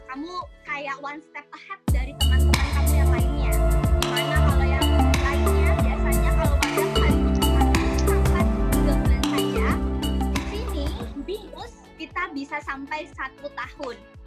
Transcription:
1.87 analog synth pad D3 A3 F4 E5, kick, shaker
2.21 sub bass D2, claves, shaker
2.40 shaker
2.53 finger snap, kick, shaker
2.72 sub bass D2, shaker
2.87 shaker
3.06 shaker
3.18 kick, shaker
3.37 sub bass A1
3.52 shaker
3.71 shaker
3.84 sub bass D2, kick, shaker
4.02 finger snap
4.17 claves, shaker
4.35 sub bass D2, shaker
4.49 kick, shaker
4.81 sub bass D2, synth pluck D4, claves, shaker
4.99 synth pluck C4, shaker
5.14 synth pluck F4, finger snap, kick, shaker
5.33 sub bass D2, shaker
5.46 synth pluck G4, shaker
5.66 shaker
5.79 synth pluck A3, kick, shaker
5.98 sub bass A1
6.12 shaker
6.31 shaker
6.45 sub bass D2, kick, shaker
6.62 synth pluck D4, finger snap
6.77 synth pluck G4, shaker
6.96 sub bass C2, synth pluck A4, claves, shaker
7.08 analog synth pad C3 G3 D4, synth keys G3 C4 D4 E4 G4, kick, shaker
7.42 sub bass C2, synth pluck D4, cajon slap, claves, shaker
7.61 synth pluck C4, shaker
7.75 synth pluck E4, finger snap, kick, shaker
7.94 sub bass C2, shaker
8.07 synth pluck G4, shaker
8.25 cajon bass, shaker
8.40 synth pluck A3, kick, shaker
8.59 sub bass G1
8.72 synth keys G3 C4 D4 E4 G4, cajon bass, shaker
8.92 shaker
9.05 sub bass C2, kick, shaker
9.23 synth pluck D4, finger snap
9.38 synth pluck G4, cajon slap, claves, shaker
9.56 sub bass C2, synth pluck A4, shaker
9.68 synth keys G3 C4 D4 E4, kick, shaker
9.73 synth keys G4
10.02 sub bass C2, synth pluck D4, cajon slap, claves, shaker
10.21 synth pluck C4, shaker
10.35 synth pluck E4, finger snap, kick, shaker
10.54 sub bass C2, shaker
10.68 synth pluck G4, shaker
10.86 cajon bass, shaker
11.00 synth pluck A3, kick, shaker
11.19 sub bass G1
11.34 claves, shaker
11.53 shaker
11.65 sub bass C2, synth pluck A3, kick, cajon slap, shaker
11.84 synth pluck G4, finger snap
11.98 synth pluck A4, shaker
12.16 sub bass C2, synth pluck D4, claves, shaker

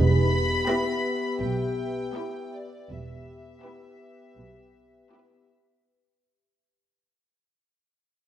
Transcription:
Already playing: double bass section E1, cello section E2, french horn section B3 G4, ambient pad G4 B4 E5, music box D5, violin section B5
0.67 viola section B3 E4, violin section G4 B4, music box A#6
1.41 double bass section B1, cello section B2, violin section G5
2.16 viola section B3 E4, violin section G4 B4
2.53 violin section D5
2.90 double bass section E1, cello section E2, french horn section B3 G4, ambient pad G4 B4 E5, violin section E5
3.64 viola section B3 E4, violin section G4 B4
4.38 double bass section B1, cello section B2
5.12 viola section B3 E4, violin section G4 B4

